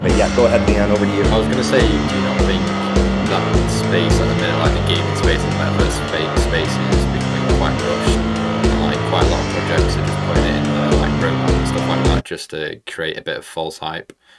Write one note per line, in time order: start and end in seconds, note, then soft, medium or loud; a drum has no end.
0.09 1.22 G2 loud
0.09 1.21 D3 medium
0.09 1.23 G3 loud
0.09 kick loud
0.09 snare loud
0.09 crash loud
0.39 ride medium
0.68 kick loud
0.68 snare loud
0.68 ride loud
0.95 ride medium
1.22 2.07 D3 loud
1.22 2.08 A3 loud
1.22 2.09 D4 loud
1.22 kick loud
1.22 snare loud
1.22 ride medium
1.53 ride medium
1.79 kick loud
1.79 snare loud
1.79 ride loud
2.08 3.21 C3 medium
2.08 3.22 G3 medium
2.08 3.23 C4 loud
2.08 ride medium
2.39 kick loud
2.39 snare loud
2.39 ride loud
2.67 ride medium
2.96 kick loud
2.96 snare loud
2.96 ride loud
3.24 4.36 A2 medium
3.24 4.37 E3 loud
3.24 4.36 A3 loud
3.24 ride medium
3.54 kick loud
3.54 snare loud
3.54 ride loud
3.83 ride medium
4.10 kick loud
4.10 snare loud
4.10 ride loud
4.38 4.66 A2 medium
4.38 4.65 E3 medium
4.38 4.64 A3 medium
4.38 ride medium
4.65 5.78 G2 medium
4.65 5.77 D3 medium
4.65 5.80 G3 loud
4.65 kick loud
4.65 snare loud
4.65 ride loud
4.95 ride medium
5.23 kick loud
5.23 snare loud
5.23 ride loud
5.51 ride medium
5.79 6.63 D3 loud
5.79 6.64 A3 medium
5.79 kick loud
5.79 snare loud
5.79 ride loud
5.83 6.65 D4 loud
6.08 ride medium
6.37 kick loud
6.37 snare loud
6.37 ride loud
6.64 7.76 C3 medium
6.64 7.77 G3 loud
6.64 ride medium
6.68 7.79 C4 loud
6.92 kick loud
6.92 snare loud
6.92 ride loud
7.21 ride medium
7.49 kick loud
7.49 snare loud
7.49 ride loud
7.76 8.90 A2 loud
7.76 8.91 E3 loud
7.76 8.92 A3 loud
7.76 ride medium
8.07 kick loud
8.07 snare loud
8.07 ride medium
8.36 ride medium
8.64 kick loud
8.64 snare loud
8.64 ride loud
8.93 9.22 A2 medium
8.93 9.21 E3 medium
8.93 9.20 A3 medium
8.93 ride medium
9.21 10.34 G2 medium
9.21 10.33 D3 medium
9.21 10.35 G3 loud
9.21 kick loud
9.21 snare loud
9.21 crash loud
9.50 ride medium
9.78 kick loud
9.78 snare loud
9.78 ride loud
10.07 ride medium
10.34 11.18 D3 medium
10.34 11.19 A3 loud
10.34 11.20 D4 loud
10.34 kick loud
10.34 snare loud
10.34 ride loud
10.65 ride medium
10.92 kick loud
10.92 snare loud
10.92 ride loud
11.19 12.22 C3 medium
11.19 12.22 G3 medium
11.19 12.22 C4 medium
11.19 ride medium
11.48 kick loud
11.48 snare loud
11.48 ride loud
11.78 ride medium
12.05 kick loud
12.05 snare loud
12.05 ride loud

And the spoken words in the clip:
But yeah, go ahead, Leon. Over to you. I was gonna say, do you not think that space at the minute, like the gaming space and the metaverse space, is becoming quite rushed, and like quite a lot of projects are just putting it in their like roadmap and stuff like that just to create a bit of false hype,